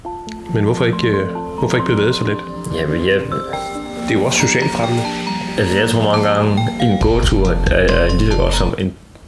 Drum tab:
CC |--------|--------|--------|--------|
HH |--------|--------|--------|--------|
SD |--------|--------|--------|--------|
BD |--------|--------|--------|--------|

CC |x-------|
HH |xxxxxxxx|
SD |----o---|
BD |oo-o----|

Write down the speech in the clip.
Men hvorfor ikke, øh, hvorfor ikke bevæge sig lidt? Jamen, jeg, Det er jo også socialt fremmende. altså, jeg tror mange gange, en gåtur er, er lige så godt som en,